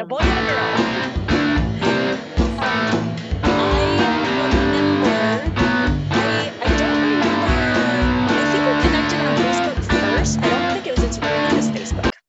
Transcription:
0.20 0.74 A2 medium
0.20 0.75 E3 medium
0.20 0.75 A3 loud
0.20 kick loud
0.20 snare loud
0.20 ride loud
0.49 ride medium
0.75 1.01 C3 medium
0.75 1.02 G3 medium
0.75 1.02 C4 medium
0.75 snare loud
0.75 ride loud
1.02 muted overdriven electric guitar stroke medium
1.02 ride medium
1.16 kick medium
1.29 1.55 D3 medium
1.29 1.55 A3 loud
1.29 1.56 D4 medium
1.29 kick medium
1.29 snare loud
1.29 ride medium
1.56 1.78 A2 medium
1.56 1.78 E3 medium
1.56 kick medium
1.56 ride medium
1.82 2.09 C3 medium
1.82 2.09 G3 medium
1.82 2.09 C4 loud
1.82 snare loud
1.82 ride loud
2.09 muted overdriven electric guitar stroke medium
2.09 ride medium
2.37 kick loud
2.37 snare loud
2.37 ride loud
2.62 2.88 A2 medium
2.62 2.89 E3 medium
2.62 2.89 A3 loud
2.62 ride medium
2.89 3.11 A2 medium
2.89 3.12 E3 medium
2.89 snare loud
2.89 ride medium
3.17 ride medium
3.31 kick medium
3.44 3.97 G2 medium
3.44 3.97 D3 medium
3.44 3.98 G3 loud
3.44 kick medium
3.44 snare loud
3.44 ride loud
3.71 kick loud
3.71 ride medium
3.97 4.24 D#3 medium
3.97 4.24 A#3 loud
3.97 4.25 D#4 loud
3.97 snare medium
3.97 ride medium
4.24 4.50 C3 loud
4.24 4.51 G3 loud
4.24 4.51 C4 loud
4.24 ride medium
4.51 5.04 G2 medium
4.51 5.04 D3 loud
4.51 5.05 G3 loud
4.51 kick loud
4.51 snare loud
4.51 ride medium
4.77 ride medium
5.04 5.31 A2 medium
5.04 5.31 E3 medium
5.04 5.31 A3 medium
5.04 snare loud
5.04 ride loud
5.31 muted overdriven electric guitar stroke medium
5.31 ride medium
5.46 kick medium
5.57 5.84 B2 medium
5.57 5.84 F#3 medium
5.57 5.84 B3 loud
5.57 kick medium
5.57 snare loud
5.57 ride loud
5.84 6.06 G2 soft
5.84 6.06 D3 medium
5.84 kick medium
5.84 ride medium
6.11 6.38 A2 medium
6.11 6.38 E3 medium
6.11 6.38 A3 loud
6.11 ride loud
6.15 snare loud
6.40 muted overdriven electric guitar stroke medium
6.40 ride medium
6.66 7.19 D3 loud
6.66 7.19 A3 medium
6.66 7.20 D4 loud
6.66 kick loud
6.66 snare loud
6.66 ride loud
6.94 ride medium
7.20 7.46 G2 medium
7.20 7.46 D3 medium
7.20 7.47 G3 loud
7.20 snare loud
7.20 ride medium
7.46 8.26 B2 medium
7.46 8.27 F#3 medium
7.46 8.27 B3 medium
7.46 kick loud
7.46 ride medium
7.74 snare loud
7.74 ride medium
8.02 kick medium
8.02 ride medium
8.27 8.80 D3 medium
8.27 8.81 A3 medium
8.27 8.81 D4 medium
8.27 snare loud
8.27 ride medium
8.55 ride medium
8.82 9.34 D3 medium
8.82 9.35 A3 medium
8.82 9.35 D4 loud
8.82 kick loud
8.82 snare loud
8.82 crash loud
9.10 ride medium
9.37 9.62 F3 medium
9.37 9.62 C4 medium
9.37 9.63 F4 loud
9.37 snare loud
9.37 ride medium
9.64 muted overdriven electric guitar stroke medium
9.64 ride medium
9.77 kick medium
9.90 10.15 G3 medium
9.90 10.16 D4 medium
9.90 10.16 G4 medium
9.90 kick loud
9.90 snare loud
9.90 ride loud
10.17 10.38 D3 medium
10.17 10.38 A3 medium
10.17 kick medium
10.17 ride medium
10.43 10.69 F3 medium
10.43 10.70 C4 medium
10.43 10.70 F4 loud
10.43 snare loud
10.43 ride medium
10.70 muted overdriven electric guitar stroke medium
10.70 ride medium
10.96 kick loud
10.96 snare loud
10.96 ride loud
11.23 11.49 D3 medium
11.23 11.49 A3 medium
11.23 11.50 D4 medium
11.23 ride medium
11.49 11.72 D3 medium
11.49 11.73 A3 medium
11.49 snare loud
11.49 ride loud
11.76 ride medium
11.91 kick medium
12.03 12.11 C3 medium
12.03 12.11 G3 medium
12.03 12.11 C4 loud
12.03 kick medium
12.03 snare loud
12.03 ride loud

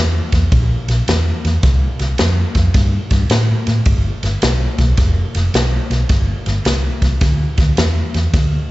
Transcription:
0.00 0.19 E2 medium
0.32 0.45 E2 medium
0.32 kick medium
0.32 snare soft
0.32 ride medium
0.52 0.75 A#1 medium
0.52 kick loud
0.52 ride medium
0.88 1.00 A#1 medium
0.88 snare soft
0.88 ride medium
1.08 1.31 E2 medium
1.08 snare loud
1.08 ride medium
1.45 1.57 E2 medium
1.45 snare soft
1.45 ride medium
1.63 1.86 C2 medium
1.63 kick loud
1.63 snare soft
1.63 ride medium
1.99 2.12 C2 medium
1.99 snare soft
1.99 ride medium
2.18 2.43 F2 medium
2.18 snare loud
2.18 ride medium
2.55 2.68 F2 medium
2.55 kick medium
2.55 snare soft
2.55 ride medium
2.74 2.98 G2 medium
2.74 kick loud
2.74 snare soft
2.74 ride medium
3.11 3.23 G2 medium
3.11 kick medium
3.11 snare soft
3.11 ride medium
3.30 3.53 A2 medium
3.30 snare loud
3.30 ride medium
3.67 3.79 A2 medium
3.67 snare soft
3.67 ride medium
3.86 4.10 G1 loud
3.86 kick loud
3.86 ride medium
4.23 4.35 G1 medium
4.23 snare soft
4.23 ride medium
4.42 4.65 B1 medium
4.42 snare loud
4.42 ride medium
4.78 4.91 B1 medium
4.78 kick medium
4.78 snare soft
4.78 ride medium
4.97 5.21 F1 medium
4.97 kick loud
4.97 snare soft
4.97 ride medium
5.35 5.47 F1 medium
5.35 snare soft
5.35 ride medium
5.54 5.77 B1 medium
5.54 snare loud
5.54 ride medium
5.90 6.03 B1 medium
5.90 snare soft
5.90 ride medium
6.09 6.33 G1 medium
6.09 kick loud
6.09 snare soft
6.09 ride medium
6.46 6.59 G1 medium
6.46 snare soft
6.46 ride medium
6.65 6.89 C2 medium
6.65 snare loud
6.65 ride medium
7.02 7.14 C2 medium
7.02 kick medium
7.02 snare soft
7.02 ride medium
7.21 7.45 D2 medium
7.21 kick loud
7.21 snare soft
7.21 ride medium
7.58 7.70 D2 medium
7.58 kick medium
7.58 snare soft
7.58 ride medium
7.77 8.01 E2 medium
7.77 snare loud
7.77 ride medium
8.14 8.27 E2 medium
8.14 snare soft
8.14 ride medium
8.34 8.57 D2 medium
8.34 kick loud
8.34 snare soft
8.34 ride medium

